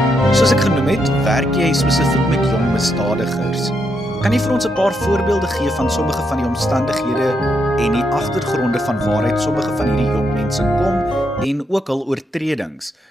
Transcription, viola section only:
0.00 0.16 A#4 loud
0.19 0.71 C5 loud
1.79 2.29 A#4 loud
2.33 2.59 G4 medium
2.61 3.41 F4 medium
4.75 4.95 G#4 medium
5.55 5.75 G#4 medium
6.34 6.54 G4 medium
7.15 7.35 G#4 medium
7.93 8.13 G#4 medium
8.75 8.94 G#4 medium
9.53 9.73 G#4 medium
10.33 10.53 G#4 medium
11.14 11.32 G#4 medium

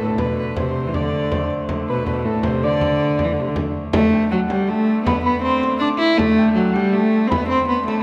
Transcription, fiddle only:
0.00 0.18 A4 medium
0.20 0.37 B4 medium
0.39 0.56 B4 medium
0.57 0.96 C5 medium
0.95 1.51 D5 medium
1.89 2.06 B4 medium
2.07 2.15 B4 medium
2.26 2.43 A4 medium
2.43 2.52 C5 medium
2.64 3.20 D5 medium

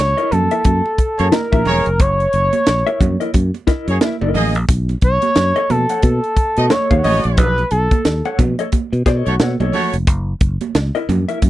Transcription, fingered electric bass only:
0.00 0.13 C#2 medium
0.32 0.47 F#2 loud
0.65 0.80 F#2 loud
0.99 muted fingered electric bass stroke medium
1.20 1.29 F#2 loud
1.52 1.63 A#1 medium
1.66 1.81 E1 loud
1.87 2.00 F1 loud
2.00 2.25 F#1 loud
2.34 2.49 F#1 loud
2.67 2.82 A#1 medium
3.00 3.16 F#2 loud
3.34 3.50 F#2 loud
3.68 muted fingered electric bass stroke soft
3.88 3.98 F#2 medium
4.22 4.32 F#1 loud
4.35 4.55 A1 loud
4.55 4.65 A#1 medium
4.69 4.94 B1 medium
5.02 5.17 B1 loud
5.36 5.51 F#2 medium
5.70 5.85 B2 medium
6.03 6.18 B2 loud
6.37 muted fingered electric bass stroke medium
6.58 6.68 B2 loud
6.91 7.01 D#2 loud
7.05 7.20 A1 loud
7.25 7.38 A#1 loud
7.38 7.63 B1 loud
7.72 7.87 B1 loud
8.05 8.20 D#2 medium
8.39 8.54 B2 medium
8.93 9.03 B2 medium
9.06 9.21 B2 medium
9.27 9.37 B1 medium
9.40 9.55 B2 medium
9.60 9.70 B1 medium
9.94 10.07 F1 medium
10.07 10.33 F#1 loud
10.41 10.56 F#1 loud
10.75 10.90 C#2 medium
11.09 11.24 F#2 loud
11.43 11.49 F#2 loud

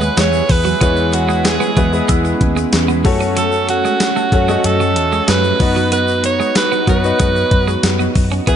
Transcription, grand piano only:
0.00 0.82 E3 medium
0.00 0.81 G#3 medium
0.00 0.81 B3 medium
0.00 0.82 E4 medium
0.00 0.82 G#4 medium
0.00 1.78 B4 medium
0.00 0.42 C#5 medium
0.81 1.73 E3 medium
0.81 1.59 G#3 medium
0.81 1.59 B3 medium
0.81 1.59 E4 medium
0.81 1.59 G#4 medium
0.81 1.59 C#5 medium
1.77 1.90 G#3 medium
1.77 1.90 B3 medium
1.77 1.90 E4 medium
1.77 1.90 G#4 medium
1.77 1.90 B4 medium
1.93 2.96 G#3 medium
1.93 2.97 B3 medium
1.93 2.97 E4 medium
1.93 2.97 G#4 medium
1.93 2.97 B4 medium
3.05 4.08 A3 medium
3.05 4.09 C#4 medium
3.05 4.09 F#4 medium
3.05 4.09 A4 medium
3.05 4.09 C#5 loud
4.32 4.45 A3 medium
4.32 4.45 C#4 medium
4.32 4.46 F#4 medium
4.32 4.46 A4 medium
4.32 4.46 C#5 medium
4.48 5.52 A3 medium
4.48 5.52 C#4 medium
4.48 5.52 F#4 medium
4.48 5.53 A4 medium
4.48 5.53 D#5 medium
5.60 6.64 B3 medium
5.60 6.64 D#4 medium
5.60 6.64 F#4 medium
5.60 6.64 B4 medium
5.60 6.64 D#5 medium
6.88 7.01 B3 medium
6.88 7.01 D#4 medium
6.88 7.01 F#4 medium
6.88 7.01 B4 medium
6.88 7.01 C#5 medium
7.04 8.07 B3 medium
7.04 8.08 D#4 medium
7.04 8.08 F#4 medium
7.04 8.08 B4 medium
7.04 8.08 D#5 medium
8.47 8.55 E3 medium
8.47 8.55 B3 medium
8.47 8.55 E4 medium
8.47 8.55 G#4 medium
8.47 8.55 B4 medium
8.47 8.55 E5 medium

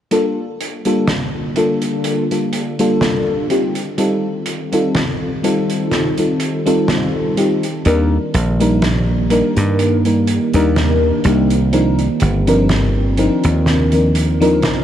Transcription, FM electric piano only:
0.11 0.40 G3 medium
0.11 0.40 A#3 medium
0.11 0.40 D4 medium
0.11 0.40 F4 medium
0.11 0.40 A4 medium
0.85 1.11 G3 medium
0.85 1.11 A#3 medium
0.85 1.11 D4 medium
0.85 1.11 F4 medium
0.85 1.11 A4 loud
1.56 2.25 G3 medium
1.56 2.25 A#3 medium
1.56 2.25 D4 medium
1.56 2.25 F4 medium
1.56 2.25 A4 medium
2.31 2.73 G3 medium
2.31 2.73 A#3 medium
2.31 2.74 D4 medium
2.31 2.74 F4 medium
2.31 2.74 A4 medium
2.79 3.45 G3 medium
2.79 3.45 A#3 medium
2.79 3.45 D4 medium
2.79 3.45 F4 medium
2.79 3.46 A4 loud
3.50 3.78 G3 medium
3.50 3.79 C4 medium
3.50 3.79 D#4 medium
3.50 3.79 F4 medium
3.50 3.79 G4 medium
3.98 4.27 G3 medium
3.98 4.27 C4 medium
3.98 4.27 D#4 medium
3.98 4.27 F4 medium
3.98 4.27 A4 medium
4.72 4.98 G3 medium
4.72 4.98 C4 medium
4.72 4.98 D#4 medium
4.72 4.98 F4 medium
4.72 4.98 A4 medium
5.43 6.12 G3 medium
5.43 6.12 C4 medium
5.43 6.12 D#4 medium
5.43 6.12 F4 medium
5.43 6.12 A4 medium
6.18 6.60 G3 medium
6.18 6.60 C4 medium
6.18 6.60 D#4 medium
6.18 6.61 F4 medium
6.18 6.61 A4 medium
6.66 7.32 G3 medium
6.66 7.32 C4 medium
6.66 7.32 D#4 medium
6.66 7.32 F4 medium
6.66 7.32 A4 loud
7.37 7.65 G3 medium
7.37 7.66 C4 medium
7.37 7.66 D#4 medium
7.37 7.66 F4 medium
7.37 7.66 G4 medium
7.85 8.14 G3 medium
7.85 8.14 A#3 medium
7.85 8.14 D4 medium
7.85 8.14 D#4 medium
7.85 8.15 A#4 medium
8.60 8.85 G3 medium
8.60 8.85 A#3 medium
8.60 8.85 D4 medium
8.60 8.86 D#4 medium
8.60 8.86 A#4 loud
9.30 9.99 G3 medium
9.30 9.99 A#3 medium
9.30 9.99 D4 medium
9.30 9.99 D#4 medium
9.30 10.00 A#4 medium
10.05 10.48 G3 medium
10.05 10.48 A#3 medium
10.05 10.48 D4 medium
10.05 10.48 D#4 medium
10.05 10.48 A#4 medium
10.54 11.19 G3 medium
10.54 11.19 A#3 medium
10.54 11.20 D4 medium
10.54 11.20 D#4 medium
10.54 11.20 A#4 loud
11.24 11.53 G3 medium
11.24 11.53 A#3 medium
11.24 11.53 D4 medium
11.24 11.53 D#4 medium
11.24 11.53 G4 medium
11.73 12.01 F3 medium
11.73 12.01 C4 medium
11.73 12.02 D4 medium
11.73 12.02 D#4 medium
11.73 12.02 A#4 loud
12.47 12.72 F3 medium
12.47 12.72 C4 medium
12.47 12.72 D4 medium
12.47 12.73 D#4 medium
12.47 12.73 A#4 loud
13.18 13.86 F3 medium
13.18 13.86 C4 medium
13.18 13.87 D4 medium
13.18 13.87 D#4 medium
13.18 13.87 A#4 medium
13.92 14.35 F3 medium
13.92 14.35 C4 medium
13.92 14.35 D4 medium
13.92 14.35 D#4 medium
13.92 14.35 A#4 medium
14.40 14.84 F3 loud
14.40 14.84 C4 medium
14.40 14.84 D4 medium
14.40 14.84 D#4 medium
14.40 14.84 A#4 loud

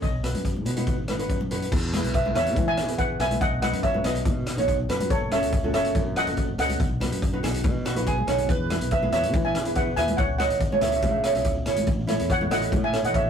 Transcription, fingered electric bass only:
0.02 0.31 B1 medium
0.34 0.66 F#2 medium
0.66 0.95 B2 medium
0.98 1.26 G#1 medium
1.29 1.67 F#2 loud
1.72 2.01 E2 loud
2.04 2.32 B1 medium
2.35 2.56 E2 medium
2.56 2.88 E3 loud
2.88 3.17 E2 medium
3.20 3.39 B1 loud
3.41 3.70 B1 loud
3.73 4.01 F#2 medium
4.04 4.27 B1 medium
4.25 4.59 B2 loud
4.58 4.86 B1 loud
4.89 5.08 F#2 loud
5.10 5.39 F#1 loud
5.42 5.70 C#2 medium
5.74 5.96 F#1 loud
5.95 6.28 F#2 loud
6.27 6.55 F#1 medium
6.58 6.77 C#2 loud
6.80 7.08 B1 loud
7.12 7.40 F#2 medium
7.43 7.66 B1 medium
7.64 7.97 B2 loud
7.95 8.24 B1 medium
8.27 8.46 B1 loud
8.49 8.77 E2 loud
8.81 9.09 B1 medium
9.12 9.33 E2 medium
9.33 9.66 E3 loud
9.66 9.94 E2 loud
9.97 10.16 D#2 loud
10.18 10.47 C#2 loud
10.50 10.78 G#1 medium
10.82 11.04 C#2 medium
11.02 11.37 C#3 loud
11.35 11.63 C#2 loud
11.67 11.85 G#1 loud
11.87 12.16 A1 loud
12.20 12.48 E2 medium
12.51 12.73 A1 loud
12.72 13.05 A2 loud
13.04 13.29 A1 loud

